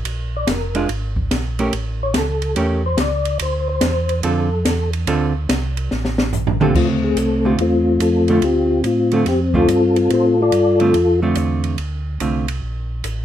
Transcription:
0.04 tonewheel organ A#1, ride
0.36 tonewheel organ D5
0.47 tonewheel organ F1 A#4, snare, hi-hat pedal, ride
0.75 hollow-body jazz guitar G#3 D4 F4, ride
0.89 tonewheel organ G#1, ride
1.16 kick
1.31 tonewheel organ A#1, snare, hi-hat pedal, ride
1.59 hollow-body jazz guitar A3 C#4 G4 A#4, ride
1.73 tonewheel organ A1, ride
2.03 tonewheel organ C#5
2.14 tonewheel organ C#2 A4, snare, hi-hat pedal, ride
2.42 ride
2.56 tonewheel organ E2, hollow-body jazz guitar A3 C#4 G4 A#4, ride
2.86 tonewheel organ C5
2.97 tonewheel organ C#2 D5, snare, hi-hat pedal, ride
3.25 ride
3.39 tonewheel organ D2 C5, ride
3.69 tonewheel organ C5
3.81 tonewheel organ E2, snare, hi-hat pedal, ride
4.09 ride
4.23 tonewheel organ F2 A4, hollow-body jazz guitar D3 C4 F4 A4, ride
4.65 tonewheel organ E2, snare, hi-hat pedal, ride
4.93 ride
5.07 tonewheel organ D2, hollow-body jazz guitar D3 C4 F4 A4, ride
5.49 tonewheel organ C2, snare, hi-hat pedal, ride
5.77 ride
5.91 tonewheel organ A1, snare
6.05 snare
6.18 snare
6.32 tonewheel organ A#1, floor tom, hi-hat pedal
6.47 floor tom
6.60 hollow-body jazz guitar D3 C4 F4 A4, tonewheel organ G4, mid tom
6.75 tonewheel organ D2 A3 C4 F4, kick, crash
7.04 tonewheel organ G#4
7.16 tonewheel organ C2 A4, hi-hat pedal, ride
7.45 hollow-body jazz guitar D3 A3 C4 F4, tonewheel organ G4
7.58 tonewheel organ E2 A3 C4 F4, ride
8.00 tonewheel organ F2 C4 F4 A4, hi-hat pedal, ride
8.28 hollow-body jazz guitar D3 A3 C4 F4, ride
8.42 tonewheel organ D2 C4 G4, ride
8.84 tonewheel organ A2 F4, hi-hat pedal, ride
9.12 hollow-body jazz guitar D3 A3 C4 F4, tonewheel organ A4, ride
9.26 tonewheel organ F2 C4 G4, snare, ride
9.54 hollow-body jazz guitar D3 A3 C4 F4, tonewheel organ C4 F4 A4, kick
9.68 tonewheel organ G2, hi-hat pedal, ride
9.96 tonewheel organ A4, ride
10.10 tonewheel organ A2 F4 A4 C5, ride
10.42 tonewheel organ F4 A4 D5
10.52 tonewheel organ G2, hi-hat pedal, ride
10.80 hollow-body jazz guitar D3 A3 C4 F4, ride
10.94 tonewheel organ F2, ride
11.22 hollow-body jazz guitar D3 A3 C4 F4
11.35 tonewheel organ E2, hi-hat pedal, ride
11.64 ride
11.77 tonewheel organ D2, ride
12.20 tonewheel organ C2, hollow-body jazz guitar D3 A3 C4 F4, hi-hat pedal, ride
12.48 ride
12.62 tonewheel organ A#1
13.04 tonewheel organ A1, hi-hat pedal, ride

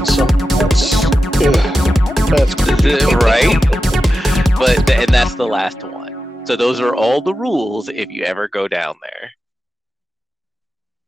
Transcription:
Already playing: ambient pad C#4 F#4 E5, synth texture C#4
0.08 analog synth bass F#1, acid bass F#3, cross-stick, open hi-hat
0.19 analog synth bass F#1, acid bass F#4, closed hi-hat
0.29 acid bass F#3, kick, cross-stick, closed hi-hat
0.40 acid bass F#3, closed hi-hat
0.50 analog synth bass E1, acid bass F#3, open hi-hat
0.60 analog synth bass E1, acid bass F#3, cross-stick, closed hi-hat
0.71 acid bass F#3, kick, snare, closed hi-hat
0.81 acid bass G4, cross-stick, closed hi-hat
0.92 analog synth bass F#1, acid bass A3, open hi-hat
1.02 analog synth bass F#1, acid bass E3, closed hi-hat
1.12 acid bass E3, kick, cross-stick, closed hi-hat
1.23 acid bass F#3, closed hi-hat
1.33 analog synth bass F#1, acid bass F#3, cross-stick, open hi-hat
1.44 analog synth bass F#1, acid bass F#4, closed hi-hat
1.54 acid bass F#3, kick, snare, closed hi-hat
1.64 acid bass F#3, cross-stick
1.75 analog synth bass C#2, acid bass F#3, open hi-hat
1.85 analog synth bass C#2, acid bass F#3, cross-stick, closed hi-hat
1.96 acid bass F#3, kick, closed hi-hat
2.06 acid bass G4, closed hi-hat
2.17 analog synth bass F#1, acid bass A3, cross-stick, open hi-hat
2.27 analog synth bass F#1, acid bass E3, closed hi-hat
2.37 acid bass E3, kick, cross-stick, snare, closed hi-hat
2.48 acid bass F#3, closed hi-hat
2.58 analog synth bass F#1, acid bass F#3, open hi-hat
2.69 analog synth bass F#1, acid bass F#4, cross-stick, closed hi-hat
2.79 acid bass F#3, kick, closed hi-hat
2.90 acid bass F#3, cross-stick, closed hi-hat
3.00 analog synth bass F#1, acid bass F#3, open hi-hat
3.10 analog synth bass F#1, acid bass F#3, closed hi-hat
3.21 acid bass F#3, kick, cross-stick, snare, closed hi-hat
3.31 acid bass G4
3.42 analog synth bass F#1, acid bass A3, cross-stick, open hi-hat
3.52 analog synth bass F#1, acid bass E3, closed hi-hat
3.62 acid bass E3, kick, closed hi-hat
3.73 acid bass F#3, cross-stick, closed hi-hat
3.83 analog synth bass E1, acid bass F#3, open hi-hat
3.94 analog synth bass E1, acid bass F#4, cross-stick, closed hi-hat
4.04 acid bass F#3, kick, snare, closed hi-hat
4.15 acid bass F#3, closed hi-hat
4.25 analog synth bass F#1, acid bass F#3, cross-stick, open hi-hat
4.35 analog synth bass F#1, acid bass F#3, closed hi-hat
4.46 acid bass F#3, kick, cross-stick, closed hi-hat
4.56 acid bass G4, closed hi-hat
4.67 analog synth bass F#1, acid bass F#3, open hi-hat
4.77 analog synth bass F#1, acid bass F#3, cross-stick, closed hi-hat
4.87 acid bass F#3, kick, snare, closed hi-hat
4.98 acid bass G3, cross-stick, closed hi-hat
5.08 analog synth bass F#1, acid bass F#3, ambient pad C#4, kick
5.15 ambient pad F#4
5.42 ambient pad F#5

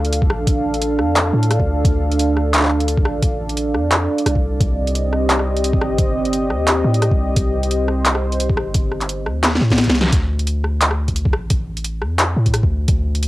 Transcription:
Already playing: 808-style bass D2, analog synth pad D4 A4 D5 F5
0.05 closed hi-hat
0.13 closed hi-hat
0.22 kick
0.30 808-style bass A1, cross-stick
0.47 kick, closed hi-hat
0.74 closed hi-hat
0.82 closed hi-hat
0.98 808-style bass F2, cross-stick
1.16 clap, closed hi-hat
1.33 808-style bass A2
1.43 closed hi-hat
1.51 cross-stick, closed hi-hat
1.60 808-style bass D2, kick
1.85 808-style bass D2, kick, closed hi-hat
2.12 closed hi-hat
2.19 closed hi-hat
2.37 cross-stick
2.54 clap, closed hi-hat
2.57 clap
2.60 cross-stick, clap
2.63 clap
2.65 clap
2.69 clap
2.80 closed hi-hat
2.88 closed hi-hat
2.98 kick
3.05 808-style bass A1, cross-stick
3.23 kick, closed hi-hat
3.49 closed hi-hat
3.57 closed hi-hat
3.74 808-style bass F2, cross-stick
3.91 clap, closed hi-hat
4.18 closed hi-hat
4.26 808-style bass C2, cross-stick, closed hi-hat
4.35 kick
4.60 808-style bass C2, analog synth pad C4 G4 D#5, kick, closed hi-hat
4.87 closed hi-hat
4.95 closed hi-hat
5.13 cross-stick
5.30 clap, closed hi-hat
5.39 cross-stick
5.57 closed hi-hat
5.64 closed hi-hat
5.73 kick
5.81 808-style bass G1, cross-stick
5.98 kick, closed hi-hat
6.25 closed hi-hat
6.33 closed hi-hat
6.50 808-style bass D#2, cross-stick
6.67 clap, closed hi-hat
6.84 808-style bass A2
6.94 closed hi-hat
7.02 cross-stick, closed hi-hat
7.11 808-style bass C2, kick
7.36 808-style bass C2, analog synth pad C5, kick, closed hi-hat
7.63 closed hi-hat
7.71 closed hi-hat
7.88 cross-stick
8.05 clap, closed hi-hat
8.15 cross-stick
8.32 closed hi-hat
8.40 closed hi-hat
8.49 kick
8.57 808-style bass G1, cross-stick
8.74 kick, closed hi-hat
8.92 cross-stick
9.01 clap, closed hi-hat
9.09 closed hi-hat
9.26 808-style bass D#2, cross-stick
9.43 snare, clap, closed hi-hat
9.55 snare
9.61 808-style bass A2
9.70 kick, snare, closed hi-hat
9.72 closed hi-hat
9.75 snare, closed hi-hat
9.78 closed hi-hat
9.81 closed hi-hat
9.84 808-style bass C2, closed hi-hat
9.89 snare
9.95 closed hi-hat
10.01 snare
10.13 808-style bass D2, kick, closed hi-hat
10.39 closed hi-hat
10.47 closed hi-hat
10.64 cross-stick
10.81 clap, closed hi-hat
10.91 cross-stick
11.08 kick, closed hi-hat
11.16 closed hi-hat
11.25 kick
11.33 808-style bass A1, cross-stick
11.50 kick, closed hi-hat
11.77 closed hi-hat
11.85 closed hi-hat
12.02 808-style bass F2, cross-stick
12.19 clap, closed hi-hat
12.37 808-style bass A2
12.46 kick, closed hi-hat
12.54 cross-stick, closed hi-hat
12.63 808-style bass D2, kick
12.88 808-style bass D2, kick, closed hi-hat
13.15 closed hi-hat
13.23 closed hi-hat

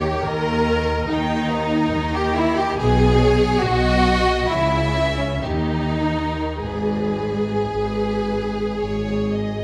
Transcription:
Already playing: double bass section D#2, cello section D#3, violin section G4 C#5, viola section G4
0.23 double bass section D#2, cello section D#3, viola section A#4, violin section A#4 D#5
1.07 double bass section D#2, cello section D#3, viola section D#4, violin section D#4 G5
1.52 violin section A#4
1.93 double bass section D#2, cello section D#3
2.15 viola section G4, violin section G4
2.36 violin section E4, viola section E4
2.58 violin section G4, viola section G4
2.78 double bass section B1, cello section B2, violin section G#4 B4, viola section G#4
3.22 violin section C#5
3.63 double bass section B1, cello section B2, violin section F#4 D#5, viola section F#4
4.49 double bass section C#2, cello section C#3, violin section E4 E5, viola section E4
5.18 violin section C#4, viola section C#4
5.42 double bass section D#2, cello section D#3, violin section D#4 G4, viola section D#4
6.01 violin section A#4
6.60 double bass section G#1, cello section G#2, violin section G#4 B4, viola section G#4
7.72 double bass section G#1, cello section G#2, violin section B4
8.79 double bass section G#1, cello section G#2, violin section C#5
9.34 violin section D#5

